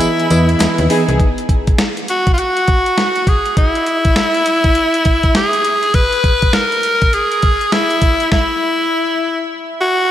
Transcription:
Already playing: E3 B3 E4 G#4 D#5
0.00 closed hi-hat, tambourine
0.20 closed hi-hat
0.30 E2 E3 B3 B4 D#5, closed hi-hat, tambourine
0.49 closed hi-hat
0.60 D#2, snare, clap, closed hi-hat, tambourine
0.78 D#2, closed hi-hat
0.89 E3 B3 D#4 E4 G#4, open hi-hat
1.09 C2, closed hi-hat
1.20 kick, closed hi-hat
1.38 closed hi-hat
1.49 kick, closed hi-hat
1.67 kick, closed hi-hat
1.78 snare, closed hi-hat
1.97 closed hi-hat
2.08 F#4, closed hi-hat
2.27 kick, closed hi-hat
2.34 F4
2.38 F#4, closed hi-hat
2.57 closed hi-hat
2.68 kick, closed hi-hat
2.86 closed hi-hat
2.98 snare, closed hi-hat
3.16 closed hi-hat
3.27 G#4, kick, closed hi-hat
3.46 closed hi-hat
3.57 E4, kick, closed hi-hat
3.75 closed hi-hat
3.86 closed hi-hat
4.05 kick, closed hi-hat
4.16 snare, closed hi-hat
4.34 closed hi-hat
4.46 closed hi-hat
4.64 kick, closed hi-hat
4.75 closed hi-hat
4.94 closed hi-hat
5.05 kick, closed hi-hat
5.23 kick, closed hi-hat
5.35 G#4, snare, closed hi-hat
5.53 closed hi-hat
5.65 closed hi-hat
5.83 closed hi-hat
5.94 B4, kick, closed hi-hat
6.13 closed hi-hat
6.24 kick, closed hi-hat
6.42 kick, closed hi-hat
6.53 A#4, snare, closed hi-hat
6.72 closed hi-hat
6.83 closed hi-hat
7.02 kick, closed hi-hat
7.13 G#4, closed hi-hat
7.32 closed hi-hat
7.42 kick, closed hi-hat
7.61 closed hi-hat
7.72 E4, snare, closed hi-hat
7.90 closed hi-hat
8.02 kick, closed hi-hat
8.20 closed hi-hat
8.32 E4, kick, snare
9.81 F#4

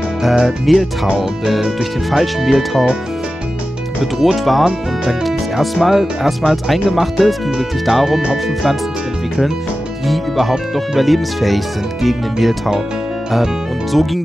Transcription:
Already playing: E2 E4 B4
0.02 B2 D3 G#3 B3 E4, high bongo, maracas
0.20 D3 G#3 B3 E4 G#4
0.38 D4, high bongo, maracas
0.55 B1 G#3 B3 E4 G#4, high bongo, maracas
0.73 muted nylon-string guitar stroke, high bongo, maracas
0.91 G#3 B3 E4 B4, high bongo
1.09 A1 B2 D3 G#3 B3 E4, high bongo, low bongo, maracas
1.27 G#3 B3 E4, high bongo, maracas
1.44 E3 A3 C#4 E4 C#5, high bongo, maracas
1.63 A3 C#4 E4 B4, maracas
1.81 A4, high bongo, maracas
1.98 E2 A3 C#4 E4 A4, maracas
2.16 C#4, muted nylon-string guitar stroke, high bongo, maracas
2.34 A3 C#4 E4
2.51 E2 E3 A3 C#4 E4, high bongo, low bongo, maracas
2.70 A3 C#4 E4 B4, maracas
2.87 B2 D3 G#3 B3 E4 F#4, high bongo, maracas
3.05 D3 G#3 B3 E4 G#4
3.23 D4, high bongo, maracas
3.41 B1 G#3 B3 E4 G#4, high bongo, maracas
3.59 muted nylon-string guitar stroke, high bongo, maracas
3.77 G#3 B3 E4 B4, high bongo
3.94 A1 B2 D3 G#3 B3 E4, high bongo, low bongo, maracas
4.12 G#3 B3 E4, high bongo, maracas
4.31 E3 A3 C#4 E4, high bongo, maracas
4.48 A3 C#4 E4
4.66 A4, high bongo, maracas
4.84 E2 A3 C#4 E4 F#4, maracas
5.02 C#4, muted nylon-string guitar stroke, high bongo, maracas
5.20 A3 C#4 E4
5.37 E2 E3 A3 C#4 E4, high bongo, low bongo, maracas
5.55 A3 C#4 E4 B4, maracas
5.74 B2 D3 G#3 B3 E4, high bongo, maracas
5.92 D3 G#3 B3 E4 G#4
6.10 D4, high bongo, maracas
6.27 B1 G#3 B3 E4 G#4, high bongo, maracas
6.46 muted nylon-string guitar stroke, high bongo, maracas
6.64 G#3 B3 E4 B4, high bongo, maracas
6.81 A1 B2 D3 G#3 B3 E4, high bongo, low bongo, maracas
6.99 G#3 E4, high bongo, maracas
7.17 E3 A3 C#4 E4 C#5, high bongo, maracas
7.35 A3 C#4 E4 B4
7.53 A4, high bongo, maracas
7.70 E2 A3 C#4 E4 A4, maracas
7.89 C#4, muted nylon-string guitar stroke, high bongo, maracas
8.07 A3 C#4 E4
8.24 E2 E3 A3 C#4 E4, high bongo, low bongo, maracas
8.41 A3 C#4 E4 B4, maracas
8.59 B2 D3 G#3 B3 E4 G#4, high bongo, maracas
8.77 D3 G#3 B3 E4 G#4
8.95 D4, high bongo, maracas
9.12 E2 G#3 B3 E4 G#4, high bongo, maracas
9.30 muted nylon-string guitar stroke, high bongo, maracas
9.49 G#3 B3 E4 B4, high bongo
9.66 A1 B2 D3 G#3 B3 E4, high bongo, low bongo, maracas
9.84 G#3 B3 E4, high bongo, maracas
10.02 E3 A3 C#4 E4
10.24 E5
10.39 E4 D5
10.57 A2 C5 C#5
10.75 C#5, muted nylon-string guitar stroke
10.92 A3 C#4 E4 A4 B4
11.09 E2 E3 A3 C#4 E4
11.14 A4
11.27 A3 C#4 E4 G#4
11.44 B2 D3 G#3 B3
11.49 E4 F#4
11.62 G#4 D5
11.74 F#4
11.83 E4 B4
12.00 B1 D4
12.18 C#4, muted nylon-string guitar stroke
12.36 D3 G#3 B3 E4 B4
12.54 A1 D3 G#3 B3 E4
12.71 D3 G#3 B3 C#4 E4
12.89 E3 A3 C#4 E4
13.09 F4
13.26 E4 F#4
13.44 E2 G#4 C#5
13.61 muted nylon-string guitar stroke
13.65 A4
13.79 A3 C#4 E4 A4
13.98 E2 E3 A3 C#4 E4

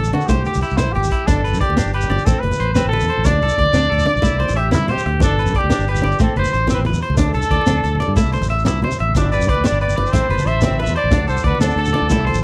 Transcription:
Already playing: A4
0.00 A1
0.04 low conga, shekere
0.13 D3 D4 F#4, closed hi-hat, muted conga
0.21 shekere
0.26 C2 A3 G4 C5, kick, closed hi-hat, shekere
0.31 low conga
0.45 G4, closed hi-hat, high conga, low conga, shekere
0.54 C2, muted conga, low conga, shekere
0.61 E4 G4, closed hi-hat
0.70 C2, low conga, shekere
0.77 B3 E4 C5, snare, closed hi-hat, low conga, shekere
0.88 A1
0.92 G#1 G4, closed hi-hat
0.96 high conga, low conga
1.04 low conga, shekere
1.11 E4, kick, closed hi-hat, shekere
1.26 G1 D4 A4, kick, closed hi-hat, muted conga, low conga, shekere
1.44 B4, closed hi-hat, low conga, shekere
1.53 G2, low conga, shekere
1.60 G4 D5, kick, closed hi-hat, high conga
1.69 D2, muted conga
1.77 B3 D4, snare, closed hi-hat, low conga, shekere
1.86 G1, low conga, shekere
1.93 G4 B4, closed hi-hat
2.01 high conga, low conga, shekere
2.10 G1 D4 D5, closed hi-hat, muted conga
2.18 shekere
2.25 A1 A3 C4 A4, kick, closed hi-hat, low conga, shekere
2.39 F#1 B4, closed hi-hat
2.44 high conga
2.51 muted conga, low conga, shekere
2.60 A1 C5, closed hi-hat
2.69 low conga
2.73 B3 C4 B4, snare, closed hi-hat, high conga, low conga, shekere
2.86 A1 A4
2.92 B4, closed hi-hat, muted conga
3.00 E2, low conga, shekere
3.08 C5, closed hi-hat
3.17 A1, high conga
3.25 D2 D4 D5, kick, closed hi-hat, muted conga, low conga, shekere
3.42 C2 A4, closed hi-hat, low conga, shekere
3.49 low conga, shekere
3.58 D2 D5, kick, closed hi-hat, high conga
3.66 muted conga
3.73 D2 C4 D4, snare, closed hi-hat, low conga, shekere
3.82 low conga, shekere
3.90 D2 A4, closed hi-hat
3.98 high conga, low conga, shekere
4.06 D4 D5, closed hi-hat, muted conga
4.16 B1, shekere
4.22 C2 A3 E4, kick, closed hi-hat, low conga, shekere
4.32 C2
4.39 C5, closed hi-hat, high conga
4.49 A1, muted conga, low conga, shekere
4.56 G4 E5, closed hi-hat
4.71 C2 B3 E4, snare, closed hi-hat, high conga, low conga, shekere
4.88 C3 G4 C5, closed hi-hat, muted conga
4.97 low conga, shekere
5.06 D2, muted clean electric guitar stroke, closed hi-hat
5.13 high conga
5.20 G1 D4 A4, kick, closed hi-hat, muted conga, low conga, shekere
5.37 B4, closed hi-hat, low conga, shekere
5.44 G2, low conga, shekere
5.53 D5, kick, closed hi-hat, high conga
5.58 G4, muted conga
5.64 D2
5.70 B3 D4, snare, closed hi-hat, low conga, shekere
5.79 G1, low conga, shekere
5.88 G4 B4, closed hi-hat
5.95 high conga, low conga, shekere
6.02 G1 D4 D5, closed hi-hat, muted conga
6.12 shekere
6.19 A1 A3 C4 A4, kick, closed hi-hat, low conga, shekere
6.36 F#1 B4 C5, closed hi-hat, high conga
6.44 muted conga, low conga, shekere
6.53 A1 C5, snare, closed hi-hat, shekere
6.60 low conga
6.67 B3 C4, snare, closed hi-hat, high conga, low conga, shekere
6.74 B4
6.78 A1
6.85 B4, closed hi-hat, muted conga
6.93 E2, low conga, shekere
7.02 C5, closed hi-hat
7.10 C#2, high conga
7.15 D2 D4 A4, kick, closed hi-hat, muted conga, low conga, shekere
7.34 C2 A4, closed hi-hat, shekere
7.42 low conga, shekere
7.50 D2 D5, kick, closed hi-hat, high conga, low conga
7.61 muted conga
7.66 D2 C4 D4, snare, closed hi-hat, low conga, shekere
7.84 D2 A4, closed hi-hat, shekere
7.95 high conga, low conga
8.00 D4 D5, closed hi-hat, muted conga, shekere
8.08 G2
8.16 C2 A3 E4, kick, closed hi-hat, low conga, shekere
8.24 C2, shekere
8.32 C5, closed hi-hat, high conga, shekere
8.41 A1, muted conga, low conga, shekere
8.49 E5, snare, closed hi-hat
8.59 shekere
8.65 C2 B3 E4, snare, closed hi-hat, high conga, low conga, shekere
8.82 C3 C5, closed hi-hat, muted conga
8.91 low conga, shekere
8.99 A1 E5, closed hi-hat
9.09 high conga
9.14 G1 D4 G5 B5 D6, muted steel-string acoustic guitar stroke, kick, closed hi-hat, muted conga, low conga, shekere
9.31 B4 D5, closed hi-hat, low conga, shekere
9.39 G2, low conga, shekere
9.47 B4 D5, kick, closed hi-hat, high conga
9.54 D2, muted conga
9.64 B3 D4 D5, snare, closed hi-hat, low conga, shekere
9.72 G1, low conga, shekere
9.81 B4 D5, closed hi-hat
9.88 high conga, shekere
9.96 G1 D4 C5 D5, closed hi-hat, muted conga
10.06 shekere
10.12 A1 A3 C4 A5 C6, kick, closed hi-hat, low conga, shekere
10.29 F#1 B4, closed hi-hat, high conga
10.39 muted conga, low conga, shekere
10.46 A1 C5 E5, snare, closed hi-hat
10.55 low conga
10.61 B3 C4, snare, closed hi-hat, high conga, low conga, shekere
10.70 A1
10.79 B4 E5, closed hi-hat, muted conga
10.86 E2, low conga, shekere
10.96 C5 D5, closed hi-hat
11.04 A1, high conga
11.10 D2 D4 F#5 D6, kick, closed hi-hat, muted conga, low conga, shekere
11.27 C2 A4 C5, closed hi-hat, low conga, shekere
11.37 low conga, shekere
11.44 D2 B4 D5, kick, closed hi-hat, high conga
11.55 muted conga
11.60 D2 C4 D4 A4, snare, closed hi-hat, low conga, shekere
11.70 low conga, shekere
11.76 D2 A4, closed hi-hat
11.85 high conga, low conga, shekere
11.93 D4 D5, closed hi-hat, muted conga
12.02 D2
12.09 C2 A3 E4 G5 C6 E6, kick, closed hi-hat, low conga, shekere
12.17 C2
12.27 C5, closed hi-hat, high conga
12.34 A1, muted conga, low conga, shekere

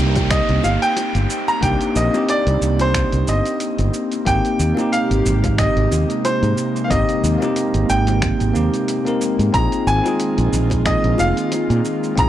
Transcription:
Already playing: C2 A#3 C4 D#4 G4 G5, downlifter
0.15 kick, closed hi-hat, high bongo, cabasa
0.30 D#5, finger snap, kick, closed hi-hat, cabasa
0.49 C2, closed hi-hat
0.63 G1 F5, high bongo, cabasa
0.82 G5, closed hi-hat, cabasa
0.97 closed hi-hat, high bongo, cabasa
1.15 G1, closed hi-hat, cabasa
1.30 cabasa
1.48 A#5, cabasa
1.61 C2 A#3 D4 D#4 G4 G5, kick, closed hi-hat, cabasa
1.81 closed hi-hat, cabasa
1.96 A#1 D#5, cabasa
2.11 A#3 C4, high bongo, cabasa
2.15 D#4 G4
2.29 D5, closed hi-hat, cabasa
2.47 C2, closed hi-hat, cabasa
2.61 C2, cabasa
2.79 C5, closed hi-hat, high bongo, cabasa
2.94 finger snap, kick, closed hi-hat, cabasa
3.12 C2, closed hi-hat, cabasa
3.28 G1 D#5, cabasa
3.46 closed hi-hat, cabasa
3.60 closed hi-hat, cabasa
3.78 G1, closed hi-hat, cabasa
3.94 cabasa
4.12 closed hi-hat, cabasa
4.25 G#1 C3 G#3 A#3 C4 D#4 G4 G5, kick, closed hi-hat, cabasa
4.45 closed hi-hat, cabasa
4.59 D#2, cabasa
4.75 A#3 C4 D#4, high bongo, cabasa
4.81 G4
4.92 F5, closed hi-hat, cabasa
5.11 G#1, closed hi-hat, cabasa
5.26 G#1, cabasa
5.44 kick, closed hi-hat, high bongo, cabasa
5.58 D#5, finger snap, kick, closed hi-hat, cabasa
5.76 G#1, closed hi-hat
5.91 D#2, high bongo, cabasa
6.10 closed hi-hat, cabasa
6.25 C5, closed hi-hat, high bongo, cabasa
6.43 G#2, closed hi-hat, cabasa
6.58 cabasa
6.76 cabasa
6.84 F5
6.88 G#1 A#3 C4 D#4 G4 D#5, kick, closed hi-hat, cabasa
7.09 closed hi-hat, cabasa
7.24 D#2, cabasa
7.38 A#3 C4, cabasa
7.42 D#4 G4, high bongo
7.56 closed hi-hat, cabasa
7.74 G#1, closed hi-hat, cabasa
7.89 G#1 G5, cabasa
8.07 closed hi-hat, high bongo, cabasa
8.22 finger snap, kick, closed hi-hat, cabasa
8.40 G#1, closed hi-hat, cabasa
8.54 D#2 A#3 C4 D#4 G4, cabasa
8.74 closed hi-hat, cabasa
8.88 closed hi-hat, cabasa
9.05 A#3 C4 D#4 A#4, closed hi-hat, cabasa
9.21 cabasa
9.39 G#2, closed hi-hat, cabasa
9.53 A#1 D#3 C4 D#4 F4 G#4 A#5, kick, closed hi-hat, cabasa
9.72 closed hi-hat, cabasa
9.87 G#1 G#5, cabasa
10.02 C4 D#4, high bongo, cabasa
10.06 F4 G#4
10.20 closed hi-hat, cabasa
10.38 A#1, closed hi-hat, cabasa
10.53 A#1, cabasa
10.70 kick, closed hi-hat, high bongo, cabasa
10.86 D#5, finger snap, kick, closed hi-hat, cabasa
11.04 A#1, closed hi-hat
11.18 F1 F5, high bongo, cabasa
11.37 closed hi-hat, cabasa
11.52 closed hi-hat, high bongo, cabasa
11.70 A#2, closed hi-hat, cabasa
11.85 cabasa
12.03 cabasa
12.16 A#1 C4 D#4 F4 G#4 F5 A#5, kick, closed hi-hat, cabasa

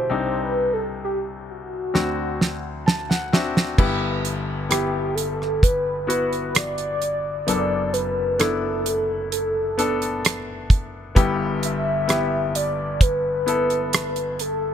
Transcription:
Already playing: B2 E4 G4 C5
0.10 C2 C3 C4 D4 D#4
0.42 B4
0.73 A4
1.04 G4
1.50 F#4
1.94 D2 D3 C4 D4 F#4, snare
2.41 snare
2.86 A5, snare
3.10 F#5, snare
3.33 C4 D4 F#4 E5, snare
3.57 snare
3.78 G1 G2 B3 E4 G4, kick, crash
4.25 closed hi-hat
4.69 B3 E4 G4, cross-stick, closed hi-hat
5.15 A4, closed hi-hat
5.42 cross-stick
5.63 B4, kick, closed hi-hat
6.07 B3 E4 F#4 B4, closed hi-hat
6.33 closed hi-hat
6.55 D5, cross-stick, closed hi-hat
6.78 closed hi-hat
7.02 closed hi-hat
7.47 F#1 F#2 B3 D4 A4 D5, closed hi-hat
7.93 B4, closed hi-hat
8.39 B3 D4 E4 A4, cross-stick, closed hi-hat
8.86 closed hi-hat
9.32 A4, closed hi-hat
9.78 B3 D4 A4, closed hi-hat
10.02 closed hi-hat
10.25 cross-stick, closed hi-hat
10.70 kick, closed hi-hat
11.15 G1 G2 B3 E4 G4, kick, closed hi-hat
11.63 E5, closed hi-hat
12.08 B3 E4 G4, cross-stick, closed hi-hat
12.55 D5, closed hi-hat
13.01 B4, kick, closed hi-hat
13.46 B3 E4 A4, closed hi-hat
13.70 closed hi-hat
13.93 cross-stick, closed hi-hat
14.16 closed hi-hat
14.39 A4, closed hi-hat

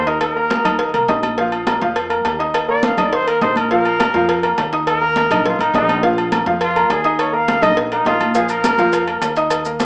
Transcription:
Already playing: D#2
0.06 D#4 A#4 D#5 D#6, cowbell, high conga
0.21 A#4, cowbell, high conga, low agogo
0.36 A#3 A#4 A#5, high conga
0.50 cowbell, high conga, low timbale, low agogo
0.65 D#2 D#4 D#5 D#6, cowbell, high conga, low conga, low agogo
0.79 cowbell, high conga
0.94 C2 A#3 A#4 A#5, high conga, low agogo
1.08 A#1 D#4 D#5 D#6, cowbell, high conga, low timbale, low agogo
1.23 high conga, low agogo
1.37 F3 F4 F5, cowbell, high conga
1.52 low agogo
1.67 A#3 A#4 A#5, cowbell, high conga, low timbale, low agogo
1.81 F2 F3 F4 F5, cowbell, high conga
1.95 cowbell, high conga, low agogo
2.10 A#3 A#4 A#5, high conga, low agogo
2.25 D#2, cowbell, high conga, low timbale, low agogo
2.39 D#4 D#5 D#6, cowbell, high conga
2.54 cowbell, high conga, low agogo
2.68 A#3 A#4 D5 A#5, high conga
2.83 F5, cowbell, high conga, low timbale, low agogo
2.97 D#2 D#4 D5 D#5 D#6, cowbell, high conga, low conga, low agogo
3.12 C5, cowbell, high conga
3.27 A#3 A#4 A#5, high conga, low agogo
3.41 A#1 D#4 C5 D#5 D#6, cowbell, high conga, low timbale, low agogo
3.56 A#4, high conga, low agogo
3.71 F3 F4 A#4 F5, cowbell, high conga
3.85 high conga, low agogo
3.99 A#3 A#4 A#5, cowbell, high conga, low timbale, low agogo
4.14 F2 F3 F4 F5, cowbell, high conga
4.29 cowbell, high conga, low agogo
4.43 A#3 A#4 A#5, high conga, low agogo
4.58 D#2, cowbell, high conga, low timbale, low agogo
4.72 D#4 D#5 D#6, cowbell, high conga
4.87 A#4, cowbell, high conga, low agogo
5.01 A#3 A#4 A#5, high conga
5.16 cowbell, high conga, low timbale, low agogo
5.30 A#1 D#4 D#5 D#6, cowbell, high conga, low conga, low agogo
5.45 F4, cowbell, high conga, low conga
5.59 A1 A#3 D#4 A#4 A#5, high conga, low agogo
5.73 A#1 D#4 D#5 D#6, cowbell, high conga, low timbale, low agogo
5.89 high conga, low agogo
6.03 F3 F4 F5, cowbell, high conga
6.17 high conga, low agogo
6.32 A#3 A#4 A#5, cowbell, high conga, low timbale, low agogo
6.46 F2 F3 F4 F5, cowbell, high conga
6.61 F4, cowbell, high conga, low agogo
6.76 A#3 A#4 A#5, high conga, low agogo
6.90 D#2 G#4, cowbell, high conga, low timbale, low agogo
7.04 D#4 D#5 D#6, cowbell, high conga
7.19 C#5, cowbell, high conga, low agogo
7.33 A#3 A#4 F5 A#5, high conga
7.48 cowbell, high conga, low timbale, low agogo
7.62 A#1 D#4 D#5 D#6, cowbell, high conga, low conga, low agogo
7.77 cowbell, high conga
7.92 A#3 D#4 A#4 A#5, high conga, low agogo
8.05 A#1 D#4 F4 D#5 D#6, cowbell, high conga, low timbale, low agogo
8.21 high conga, low agogo
8.35 F3 F4 G#4 F5, cowbell, high conga, maracas
8.49 A#4, high conga, low agogo, maracas
8.64 A#3 A#4 A#5, cowbell, high conga, low timbale, low agogo, maracas
8.78 F2 F3 F4 F5, cowbell, high conga, maracas
8.93 cowbell, high conga, low agogo, maracas
9.07 A#3 A#4 A#5, high conga, low agogo
9.22 D#2, cowbell, high conga, low timbale, low agogo, maracas
9.36 D#4 D#5 D#6, cowbell, high conga, maracas
9.50 cowbell, high conga, low agogo, maracas
9.65 A#3 A#4 A#5, high conga, maracas
9.80 cowbell, high conga, low timbale, low agogo, maracas

